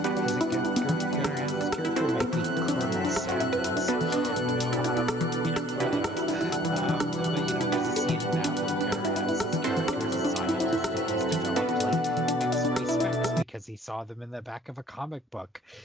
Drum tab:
HH |xxxxxxxxxxxxxxxx|xxxxxxxxxxxxxxxx|xxxxxxxxxxxxxxxx|xxxxxxxxxxxxxxxx|
SH |xxxxxxxxxxxxxxxx|xxxxxxxxxxxxxxxx|xxxxxxxxxxxxxxxx|xxxxxxxxxxxxxxxx|
SD |----------r---r-|--r-------r-----|----------r---r-|--r-------r-----|

HH |xxxxxxxxxxxxxxxx|xxxxxxxxxxxxxxxx|xxxxxxxxxxxxxxxx|
SH |xxxxxxxxxxxxxxxx|xxxxxxxxxxxxxxxx|xxxxxxxxxxxxxxxx|
SD |----------r---r-|--r-------r-----|----------r---r-|